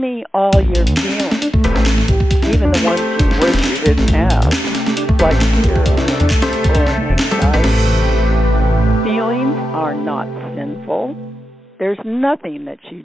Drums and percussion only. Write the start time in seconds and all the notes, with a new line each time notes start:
0.53 kick, closed hi-hat
0.75 closed hi-hat
0.87 closed hi-hat
0.97 snare, clap, closed hi-hat
1.09 snare
1.20 snare, closed hi-hat
1.31 snare
1.42 closed hi-hat
1.54 kick
1.64 closed hi-hat
1.76 snare
1.86 snare, clap, closed hi-hat
1.98 snare
2.08 kick, closed hi-hat
2.20 kick
2.31 kick, closed hi-hat
2.43 snare
2.53 kick, closed hi-hat
2.75 snare, clap, closed hi-hat
2.97 closed hi-hat
3.19 kick, closed hi-hat
3.31 snare
3.42 snare, closed hi-hat
3.48 snare, closed hi-hat
3.54 snare, closed hi-hat
3.59 snare, closed hi-hat
3.64 snare, clap, closed hi-hat
3.76 closed hi-hat
3.86 kick, closed hi-hat
3.98 snare
4.08 kick, closed hi-hat
4.30 closed hi-hat
4.42 closed hi-hat
4.52 snare, clap, closed hi-hat
4.64 snare
4.75 snare, closed hi-hat
4.87 snare
4.97 closed hi-hat
5.09 kick
5.19 closed hi-hat
5.31 snare
5.41 snare, clap, closed hi-hat
5.53 snare
5.64 kick, closed hi-hat
5.76 kick
5.86 kick, closed hi-hat
5.97 snare
6.08 snare, closed hi-hat
6.20 closed hi-hat
6.30 kick, clap, closed hi-hat
6.42 snare, closed hi-hat
6.53 closed hi-hat
6.64 kick, closed hi-hat
6.75 kick, closed hi-hat
6.87 snare
7.19 snare, clap, closed hi-hat
7.31 closed hi-hat
7.42 kick, closed hi-hat
7.54 snare
7.64 snare, crash